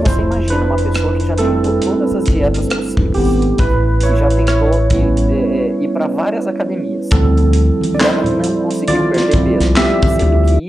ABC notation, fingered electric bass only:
X:1
M:4/4
L:1/16
Q:"Swing 16ths" 1/4=68
K:Am
V:1 name="Fingered electric bass" clef=bass
F,,,8 z2 G,,,2 z E,,, ^G,,,2 | A,,,8 z8 | [K:Dm] D,,3 z8 C,, z2 D,,2 |]